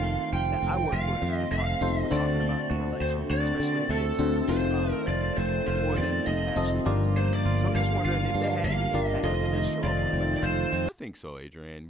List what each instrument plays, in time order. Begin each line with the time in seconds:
Already playing: fretless electric bass F1, clean electric guitar D#3 F4, fm electric piano C4 D#4 F4 A4 C5, lead electric guitar F5
0.03 clean electric guitar A3
0.32 fretless electric bass F1, clean electric guitar F4, lead electric guitar G5
0.62 fretless electric bass F1, clean electric guitar C4
0.92 fretless electric bass F1, clean electric guitar F4, lead electric guitar F5
1.22 fretless electric bass F2, clean electric guitar C4
1.35 lead electric guitar D#5
1.51 fretless electric bass F1, clean electric guitar A3, lead electric guitar F5
1.81 fretless electric bass F1, clean electric guitar C4, fm electric piano C4 D#4 F4 A4 C5
1.99 lead electric guitar D#5
2.10 fretless electric bass D2, fm electric piano D3 C4 D4 F#4 A4 C5, clean electric guitar A3 F#4, lead electric guitar D5
2.41 clean electric guitar A3
2.70 fretless electric bass D2, clean electric guitar F#4
3.00 fretless electric bass D2, clean electric guitar C4, lead electric guitar C5
3.30 fretless electric bass D2, clean electric guitar F#4, lead electric guitar D5
3.59 fretless electric bass D3, clean electric guitar C4
3.89 fretless electric bass D2, clean electric guitar A3, lead electric guitar A4
4.19 fretless electric bass D2, clean electric guitar C4, fm electric piano C4 D4 F#4 A4 C5
4.48 fretless electric bass F1, clean electric guitar D#3 F4, analog synth pad D#3 A3 C4 F4, fm electric piano C4 D#4 F4 A4 C5, lead electric guitar C5
4.78 clean electric guitar A3
4.92 lead electric guitar A#4
5.07 fretless electric bass F1, clean electric guitar F4, lead electric guitar D5
5.37 fretless electric bass F1, clean electric guitar C4, lead electric guitar C5
5.67 fretless electric bass F1, clean electric guitar F4, lead electric guitar C5
5.97 fretless electric bass F2, clean electric guitar C4, lead electric guitar D5
6.27 fretless electric bass F1, clean electric guitar A3, lead electric guitar D#5
6.56 fretless electric bass F1, fm electric piano C4 D#4 F4 A4 D#5, clean electric guitar C4
6.85 fretless electric bass G1, fm electric piano G2 D4 F4 G4 A#4 D5, analog synth pad D3 G3 A#3, clean electric guitar F3 F4
7.16 clean electric guitar A#3, lead electric guitar C5
7.33 lead electric guitar D5
7.45 fretless electric bass G1, clean electric guitar F4
7.75 fretless electric bass G1, clean electric guitar D4, lead electric guitar F5
8.04 fretless electric bass G1, clean electric guitar F4, lead electric guitar F5
8.34 fretless electric bass G2, clean electric guitar D4
8.64 fretless electric bass G1, clean electric guitar A#3, lead electric guitar F5
8.93 fretless electric bass G1, clean electric guitar D4, fm electric piano D4 F4 G4 A#4 D5
9.07 lead electric guitar D#5
9.23 fretless electric bass F1, analog synth pad D#3 A3 C4, clean electric guitar D#3 F4, fm electric piano D#4 F4 A4 C5 D#5, lead electric guitar D#5
9.54 clean electric guitar A3
9.83 fretless electric bass F1, clean electric guitar F4, lead electric guitar D5
10.12 fretless electric bass F1, clean electric guitar C4
10.37 lead electric guitar D5
10.43 fretless electric bass F1, clean electric guitar F4, lead electric guitar C5
10.72 fretless electric bass F2, clean electric guitar C4